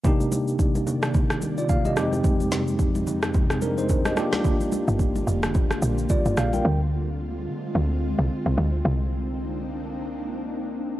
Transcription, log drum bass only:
X:1
M:4/4
L:1/16
Q:"Swing 16ths" 1/4=109
K:Cm
V:1 name="Log drum bass" clef=bass
z16 | z16 | z3 G,,,3 F,,,4 B,,,2 z G,,, B,,,2 | D,,6 D,2 D,,3 C,, z C,, D,,2 |
C,,16 |]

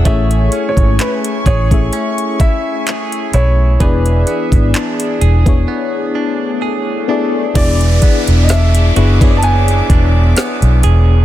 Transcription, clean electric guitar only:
X:1
M:4/4
L:1/16
Q:"Swing 16ths" 1/4=64
K:Emix
V:1 name="Clean electric guitar"
[A,G]2 C2 E2 G2 C2 E2 G2 E2 | [E,G]2 B,2 D2 G2 B,2 D2 G2 D2 | E,2 B,2 D2 F G B,2 D2 B,2 G2 |]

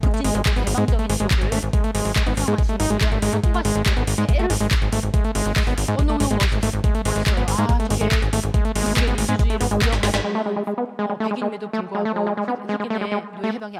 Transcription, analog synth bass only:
X:1
M:4/4
L:1/16
Q:1/4=141
K:G#phr
V:1 name="Analog synth bass" clef=bass
z2 G,,, G,,, z G,,, G,,, G,, z2 G,,, G,,, z G,,, G,,, G,,, | z2 G,,, G,,, z G,,, G,,, G,, z2 G,,, G,,, z G,,, G,,, G,, | z2 G,,, G,,, z G,,, G,,, G,, z2 G,,, G,,, z G,,, G,,, G,,, | z2 G,,, G,,, z G,,, G,,, G,, z2 G,,, G,,, z G,,, G,,, G,,, |
z2 G,,, G,,, z G,,, G,,, G,, z2 G,,, G,,, z G,,, G,,, G,,, | z2 G,,, G,,, z G,,, G,,, G,, z2 G,,, G,,, z G,,, G,,, G,,, | z16 | z16 |]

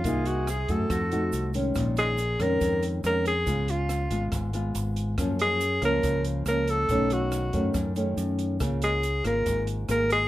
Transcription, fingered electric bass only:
X:1
M:4/4
L:1/8
Q:1/4=140
K:Bbm
V:1 name="Fingered electric bass" clef=bass
C,,3 G,, F,,2 C,,2 | B,,,3 F,, F,,2 F,,2 | D,,3 A,,, A,,,2 A,,,2 | G,,3 D,, D,,2 D,,2 |
=B,,,3 ^F,, F,,2 F,,2 | D,,3 A,,, A,,,2 A,,,2 |]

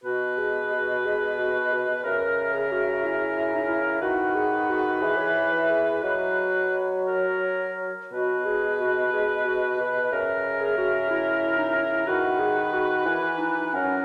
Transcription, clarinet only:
X:1
M:3/4
L:1/8
Q:1/4=179
K:B
V:1 name="Clarinet"
F2 G2 F2 | G2 F2 B2 | A3 G F2 | E3 D E2 |
F2 G2 F2 | G c2 B G2 | F6- | F4- F z |
F2 G2 F2 | G2 F2 B2 | A3 G F2 | E3 D E2 |
F2 G2 F2 | E2 D2 C2 |]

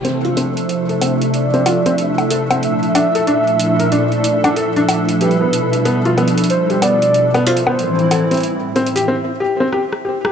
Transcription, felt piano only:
X:1
M:4/4
L:1/16
Q:"Swing 16ths" 1/4=93
K:Dm
V:1 name="Felt piano"
C F C z2 A C z2 C F C z2 A C | z2 D A D z2 B D z2 D A D z2 | G =B, z2 B, F B, z2 G B, z2 B, F B, | z2 A C z2 C G C z G C G z G G |]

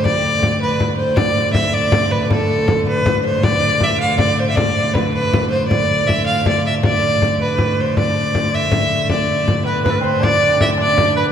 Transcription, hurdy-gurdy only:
X:1
M:6/8
L:1/8
Q:3/8=106
K:Am
V:1 name="Hurdy-gurdy" clef=bass
[D,A,]6 | [D,A,]6- | [D,A,]6- | [D,A,]6- |
[D,A,]6 | [D,A,]6- | [D,A,]6- | [D,A,]6- |
[D,A,]6 | [D,A,]6 |]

